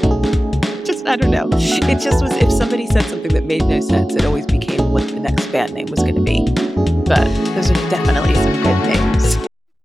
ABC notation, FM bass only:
X:1
M:4/4
L:1/16
Q:"Swing 16ths" 1/4=101
K:F#m
V:1 name="FM bass" clef=bass
B,,,2 z C,, z4 E,, z E, z E,, z E,, z | F,,,2 z A,,, z4 F,,, z F,, z F,,, z A,,, z | B,,,2 z C,, z4 E,, F,, A,,, B,,, z F,, E,, E,, | F,,,2 z A,,, z4 F,,, z F,, z F,,, z A,,, z |]